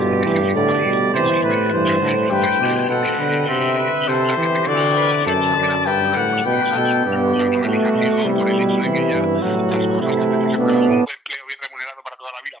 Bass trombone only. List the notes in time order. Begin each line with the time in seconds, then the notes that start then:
Already playing: G2
0.26 G2
0.55 A2
0.84 B2
1.14 C3
1.43 A2
1.73 G2
2.02 A2
2.31 G2
2.60 B2
2.89 B2
3.19 D3
3.49 C3
4.08 C3
4.37 E3
4.67 D3
5.26 F#2
5.56 F#2
5.86 G2
6.16 A2
6.46 B2
6.76 B2
7.06 G2
7.35 G2
7.65 A2
7.95 B2
8.25 C3
8.54 B2
8.83 C3
9.13 G2
9.42 A2
9.72 A2
10.01 C3
10.59 B2
10.88 A2